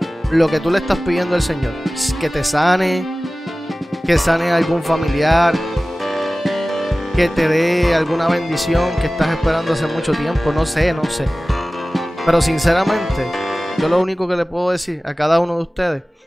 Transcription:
0.01 A#2 C4 A4, snare, closed hi-hat
0.24 A2, kick, closed hi-hat
0.47 A3 G4 D5, closed hi-hat
0.70 C4 E4 C5, closed hi-hat
0.81 G2
0.93 C4 A4, snare, closed hi-hat
1.16 A2 D4 G4 A#4, closed hi-hat
1.40 kick, closed hi-hat
1.63 C3 A3 F4, kick, closed hi-hat
1.86 C4 A4, snare, closed hi-hat
2.09 F2 D4, kick, open hi-hat
2.33 G4 D5
2.55 E4 C5
2.78 D4 A#4
2.92 C4
3.01 C4 G4
3.24 D4, snare
3.46 A3 F4, snare
3.69 C4 G4, snare
3.81 snare
3.92 snare
4.04 snare
4.16 F2 F3 C4 E4 F4 G4 D5 A5, kick, crash
4.38 F2 E4 C5, ride
4.61 C4 A4 C5, snare, ride
4.84 F2 A#3 G4 C5, ride
5.08 C3, kick, ride
5.30 F2 A3 F4 C5, kick, ride
5.54 A2 C4 A4, snare, ride
5.76 F2, kick, open hi-hat, ride
5.99 G2 G3 A#3 D4 F4 D5, hi-hat pedal, ride
6.22 E4 C5 D5, ride
6.45 G3 D4 A#4, snare, ride
6.68 G2 C4 A4, ride
6.92 kick, ride
7.14 A#3 G4, kick, ride
7.36 G2 D4 A#4, snare, ride
7.59 E2, open hi-hat, ride
7.82 F2 F3 E4 F4 G4 D5, kick, hi-hat pedal, ride
8.05 F2 E4 C5, ride
8.28 C4 A4 F5, snare, ride
8.51 F2 A#3 G4 E5, ride
8.74 C3, kick, ride
8.97 F2 A3 F4, kick, ride
9.20 A2 C4 A4 C5, snare, ride
9.43 A2 C#5, kick, open hi-hat, ride
9.66 A#2 C#3 A#3 F4 C#5, hi-hat pedal, ride
9.89 E4 C5, ride
10.12 A#3 C4 A4, snare, ride
10.35 A#2 A#3 G4, kick, ride
10.58 kick, ride
10.81 A3 F4, kick, ride
11.03 A#2 C#4 A#4, snare, ride
11.26 E2, kick, open hi-hat, ride
11.49 F2 F3 F4 G4 D5 A5, kick, hi-hat pedal, ride
11.72 F2 E4 C5, ride
11.95 C4 G4 A4 G5, snare, ride
12.17 F2 A#3 F4 G4 F5, ride
12.41 C3, kick, ride
12.64 F2 A3 F4, kick, ride
12.87 A2 C4 E4 A4 E5, snare, ride
13.10 F2 F4 F5, kick, open hi-hat, ride
13.33 G2 G3 A#3 D4 F4 D5, hi-hat pedal, ride
13.55 E4 C5, ride
13.78 G3 D4 A#4, snare, ride

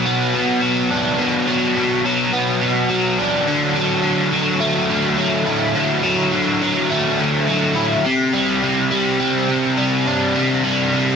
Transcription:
Already playing: B2 F#3
0.05 B3
0.34 B2
0.61 F#3
0.91 D4
1.19 B2
1.47 F#3
1.76 B2
2.05 F#3
2.33 B3
2.62 B2
2.89 F#3
3.18 D4
3.47 D3
3.75 F#3
4.03 D3
4.32 F#3
4.60 A3
4.89 D3
5.18 F#3
5.46 E4
5.75 D3
6.03 F#3
6.32 D3
6.62 F#3
6.90 A3
7.19 D3
7.47 F#3
7.75 E4
8.05 C3
8.33 G3
8.63 C3
8.91 G3
9.20 C4
9.48 C3
9.77 G3
10.06 D4
10.35 C3
10.64 G3
10.92 C3

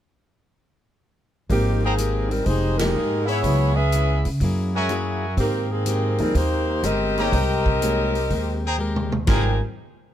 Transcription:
1.49 G#1 D#3 F3 G#3 A#3 C4 D#4 G4, kick, open hi-hat
1.54 A#4
1.83 D#3 A#3 C4 G#4 C5 G5 A#5
1.98 G#3 C4 G4 A#4, closed hi-hat
2.28 G3 C4 D#4 A#4, open hi-hat
2.44 F1 F3 G#3 D#4 G4 C5, kick, open hi-hat
2.48 A#3 D#4 G#4
2.76 F3 G#3 D#4 G4 A#4, snare, ride
2.81 A#3 D#4 G4
2.96 G#2 F3 A#3 D#4 G#4
3.26 B3 E4 G#4 B4 C#5 E5, open hi-hat
3.43 C#2 C#3 F#3 G#3 B3 E4 G#4, kick, open hi-hat
3.48 E4
3.74 C#4 G#4 B4 E5
3.92 C#3 G#3 B3 E4, closed hi-hat
4.25 C#3, open hi-hat
4.40 F#2 F#3 A#3 E4, kick, open hi-hat
4.44 G#4
4.74 G#3 C#4 F#4 A#4 C#5 E5 G#5
4.89 F#3 A#3 E4 G#4, cross-stick, closed hi-hat
5.37 G#2 D#3 G#3 A#3 C4 G4, kick, open hi-hat
5.41 A#4
5.70 D#3 A#3 C4 G#4
5.86 G#3 C4 G4 A#4, closed hi-hat
6.18 D#2 F3 G3 A#3 C4 D#4 G#4 A#4, open hi-hat
6.34 D#2 G#3 A#3 C4 D#4 G4 A#4 C5, kick, open hi-hat
6.83 G1 G#3 C4 G4 A#4 D#5, cross-stick, closed hi-hat
7.17 A#3 D#4 G4 G#4 C5 C#5 G5 A#5, open hi-hat
7.32 C2 G#3 C4 G4 A#4 D#5, kick, open hi-hat
7.66 kick
7.80 G#3 A#3 C4 D#4 G4 G#4 A#4 C#5, closed hi-hat
8.15 open hi-hat
8.30 D#2 G#3 C4 G4 A#4, kick, open hi-hat
8.65 G#4 C5 G5 A#5
8.78 G#3 C4 G4 A#4
8.96 mid tom
9.12 mid tom
9.27 G#1 G3 G#3 C4 D#4 F4 G4 G#4 A#4 C5 G5 G#5 A#5, kick, snare, crash
9.31 A#4

